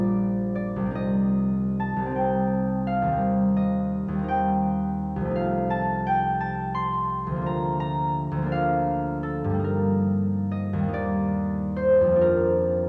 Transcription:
0.00 0.90 A#1 soft
0.00 0.79 G3 soft
0.00 0.94 A#3 soft
0.00 0.94 D4 soft
0.00 0.99 A#4 medium
0.00 0.54 D5 medium
0.55 0.99 D5 medium
0.76 1.95 C2 soft
0.81 2.00 G3 soft
0.86 2.05 C4 soft
0.91 2.10 D#4 soft
0.95 3.55 D#5 medium
1.80 2.41 A5 medium
1.96 3.16 C2 soft
2.02 3.06 G3 soft
2.06 3.11 C4 soft
2.11 3.15 D#4 soft
2.16 4.27 G5 medium
2.87 4.07 F5 medium
3.02 4.07 D#2 soft
3.07 4.12 G3 soft
3.12 4.18 C4 soft
3.17 4.23 D#4 soft
3.57 7.47 D#5 medium
4.08 5.28 D#2 soft
4.13 5.31 G3 soft
4.19 7.43 C4 soft
4.24 5.29 D#4 soft
4.29 5.38 G5 medium
5.16 7.39 C2 soft
5.21 7.30 F3 soft
5.25 7.43 A3 soft
5.31 7.46 D#4 soft
5.36 8.51 F5 medium
5.70 6.39 A5 medium
6.07 6.66 G5 medium
6.40 7.48 A5 medium
6.75 7.47 C6 medium
7.27 8.30 D2 medium
7.32 8.36 F3 soft
7.36 8.41 A#3 soft
7.42 8.45 D4 soft
7.46 7.79 A#5 medium
7.80 11.70 A#5 medium
8.31 9.57 D2 medium
8.37 9.60 F3 soft
8.42 9.53 A#3 soft
8.42 9.64 D4 soft
8.52 9.67 F5 medium
9.23 9.93 A4 medium
9.44 10.86 G2 medium
9.50 10.77 G3 soft
9.54 10.82 A#3 soft
9.59 10.87 D#4 soft
9.64 12.20 A#4 medium
10.51 12.25 D#5 medium
10.73 12.15 D#2 soft
10.78 12.17 G3 soft
10.83 12.10 A#3 soft
10.88 12.22 D#4 soft
10.94 12.39 D5 medium
11.76 12.52 C5 medium
12.01 12.89 F2 soft
12.07 12.89 F3 soft
12.11 12.89 A#3 soft
12.16 12.89 D4 soft
12.21 12.89 A#4 medium

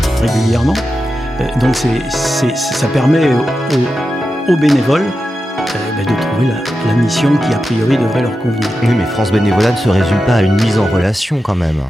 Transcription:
0.00 0.20 B1 medium
0.00 0.25 B2 medium
0.00 0.25 B3 medium
0.00 0.27 C#4 medium
0.00 0.25 D#4 medium
0.00 0.25 E4 medium
0.00 4.21 F#4 medium
0.00 0.25 G#4 medium
0.00 4.21 B4 medium
0.00 0.25 C#5 medium
0.00 0.29 F#5 medium
0.00 0.29 F#6 medium
0.00 open hi-hat medium
0.00 shaker medium
0.17 closed hi-hat soft
0.17 shaker soft
0.28 0.44 B2 medium
0.28 0.44 B3 medium
0.28 11.02 C#4 medium
0.28 0.44 E4 medium
0.28 0.44 F#4 medium
0.28 0.44 A4 medium
0.28 0.44 E5 medium
0.28 8.16 G#5 medium
0.28 8.16 G#6 medium
0.28 crash medium
0.28 sub drop medium
0.61 5.94 E5 medium
0.77 1.61 B2 medium
0.77 1.61 B3 medium
0.77 1.61 E4 medium
0.77 1.61 F#4 medium
0.77 1.61 A4 medium
0.77 1.61 E5 loud
0.77 clap loud
1.64 1.89 B2 medium
1.64 1.89 B3 medium
1.64 1.89 E4 medium
1.64 1.89 F#4 medium
1.64 1.89 A4 medium
1.64 1.89 F#5 medium
1.75 clap loud
2.14 2.23 C#3 medium
2.14 2.23 C#4 medium
2.14 2.23 E4 medium
2.14 2.23 G#4 medium
2.14 2.23 B4 medium
2.14 2.23 E5 medium
2.24 2.41 C#3 medium
2.24 2.41 C#4 medium
2.24 2.41 E4 medium
2.24 2.41 G#4 medium
2.24 2.41 B4 medium
2.24 2.41 D#5 medium
2.73 3.20 C#3 medium
2.73 3.20 C#4 medium
2.73 3.20 E4 medium
2.73 3.20 G#4 medium
2.73 3.20 B4 medium
2.73 3.20 E5 medium
2.73 clap loud
3.23 3.45 C#3 medium
3.23 3.45 C#4 medium
3.23 3.45 E4 medium
3.23 3.45 G#4 medium
3.23 3.45 B4 medium
3.23 3.45 F#5 medium
3.47 3.64 C#3 medium
3.47 3.64 C#4 medium
3.47 3.64 E4 medium
3.47 3.64 G#4 medium
3.47 3.64 B4 medium
3.47 3.64 E5 medium
3.72 clap loud
3.86 3.94 C#3 medium
3.86 3.94 C#4 medium
3.86 3.94 E4 medium
3.86 3.94 G#4 medium
3.86 3.94 B4 medium
3.86 3.94 D#5 medium
3.97 4.18 F#3 medium
3.97 4.18 C#4 medium
3.97 4.18 E4 medium
3.97 4.18 G#4 medium
3.97 4.18 B4 medium
3.97 4.18 F#5 medium
4.21 4.37 F#3 medium
4.21 4.37 C#4 medium
4.21 4.37 E4 medium
4.21 4.37 F#4 medium
4.21 4.37 A4 medium
4.21 4.37 E5 medium
4.52 11.02 F#4 medium
4.70 5.55 F#3 medium
4.70 5.55 C#4 medium
4.70 5.55 E4 medium
4.70 5.55 F#4 medium
4.70 5.55 A4 medium
4.70 5.55 E5 medium
4.70 clap loud
4.99 11.02 B4 medium
5.58 5.82 F#3 medium
5.58 5.82 C#4 medium
5.58 5.82 E4 medium
5.58 5.82 F#4 medium
5.58 5.82 A4 medium
5.58 5.82 F#5 medium
5.68 clap loud
5.94 8.15 E3 medium
6.07 6.16 E3 medium
6.07 6.16 B3 medium
6.07 6.16 D#4 medium
6.07 6.16 E4 medium
6.07 6.16 G#4 medium
6.07 6.16 D#5 medium
6.18 6.34 E3 medium
6.18 6.34 B3 medium
6.18 6.34 D#4 medium
6.18 6.34 E4 medium
6.18 6.34 G#4 medium
6.18 6.34 C#5 medium
6.57 8.15 D#5 medium
6.67 7.14 E3 medium
6.67 7.14 B3 medium
6.67 7.14 D#4 medium
6.67 7.14 E4 medium
6.67 7.14 G#4 medium
6.67 7.14 D#5 medium
6.67 clap loud
7.16 7.38 E3 medium
7.16 7.38 B3 medium
7.16 7.38 D#4 medium
7.16 7.38 E4 medium
7.16 7.38 G#4 medium
7.16 7.38 E5 medium
7.41 7.65 E3 medium
7.41 7.65 B3 medium
7.41 7.65 D#4 medium
7.41 7.65 E4 medium
7.41 7.65 G#4 medium
7.41 7.65 F#5 medium
7.65 clap loud
7.90 8.11 B2 medium
7.90 8.11 B3 medium
7.90 8.11 D#4 medium
7.90 8.11 E4 medium
7.90 8.11 G#4 medium
7.90 8.11 C#5 medium
8.15 8.31 B2 medium
8.15 8.31 B3 medium
8.15 8.31 E4 medium
8.15 8.31 F#4 medium
8.15 8.31 A4 medium
8.15 8.31 E5 medium
8.15 11.02 F#5 medium
8.15 11.02 F#6 medium
8.63 9.48 B2 medium
8.63 9.48 B3 medium
8.63 9.48 E4 medium
8.63 9.48 F#4 medium
8.63 9.48 A4 medium
8.63 9.48 E5 loud
8.63 clap loud
8.92 11.02 E5 medium
9.51 9.75 B2 medium
9.51 9.75 B3 medium
9.51 9.75 E4 medium
9.51 9.75 F#4 medium
9.51 9.75 A4 medium
9.51 9.75 F#5 medium
9.62 clap loud
10.00 10.10 C#3 medium
10.00 10.10 C#4 medium
10.00 10.10 E4 medium
10.00 10.10 G#4 medium
10.00 10.10 B4 medium
10.00 10.10 E5 medium
10.11 10.28 C#3 medium
10.11 10.28 C#4 medium
10.11 10.28 E4 medium
10.11 10.28 G#4 medium
10.11 10.28 B4 medium
10.11 10.28 D#5 medium
10.60 11.02 C#3 medium
10.60 11.02 C#4 medium
10.60 11.02 E4 medium
10.60 11.02 G#4 medium
10.60 11.02 B4 medium
10.60 11.02 E5 medium
10.60 clap loud

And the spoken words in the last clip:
régulièrement. Euh, donc c'est, c'est, ça permet aux, aux bénévoles euh, ben de trouver la, la, mission qui a priori devrait leur convenir. Oui, mais France Bénévolat ne se résume pas à une mise en relation quand même.